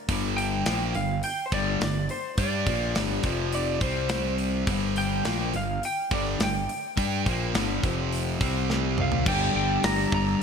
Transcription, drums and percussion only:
0.09 kick medium
0.09 open hi-hat medium
0.38 open hi-hat medium
0.66 snare loud
0.66 open hi-hat medium
0.95 open hi-hat soft
1.23 open hi-hat medium
1.52 kick loud
1.52 open hi-hat medium
1.81 snare loud
1.81 open hi-hat medium
2.09 open hi-hat medium
2.38 kick medium
2.38 open hi-hat medium
2.67 kick loud
2.67 open hi-hat medium
2.95 snare medium
2.95 open hi-hat medium
3.23 kick medium
3.23 open hi-hat medium
3.52 open hi-hat medium
3.81 kick loud
3.81 open hi-hat medium
4.09 snare loud
4.09 open hi-hat medium
4.38 open hi-hat medium
4.67 kick loud
4.67 open hi-hat medium
4.96 open hi-hat medium
5.25 snare loud
5.25 open hi-hat medium
5.54 open hi-hat soft
5.83 open hi-hat medium
6.11 kick loud
6.11 open hi-hat medium
6.40 snare medium
6.40 open hi-hat medium
6.69 open hi-hat medium
6.97 kick medium
6.97 open hi-hat medium
7.26 kick medium
7.26 open hi-hat soft
7.55 snare medium
7.55 open hi-hat medium
7.83 kick medium
7.83 open hi-hat soft
8.12 open hi-hat medium
8.41 kick loud
8.41 open hi-hat medium
8.70 snare medium
8.98 mid tom medium
9.12 floor tom medium
9.26 kick loud
9.26 crash loud
9.84 snare loud
9.84 open hi-hat medium
10.12 kick medium

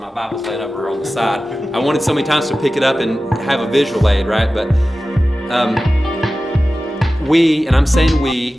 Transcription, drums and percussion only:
2.07 cross-stick medium
2.53 cross-stick soft
3.32 cross-stick medium
4.01 kick loud
4.38 kick medium
4.70 kick loud
5.16 kick loud
5.77 cross-stick soft
5.86 kick loud
6.23 cross-stick soft
6.55 kick loud
7.01 kick loud
7.01 cross-stick medium
7.71 kick loud
8.08 kick medium
8.08 closed hi-hat medium

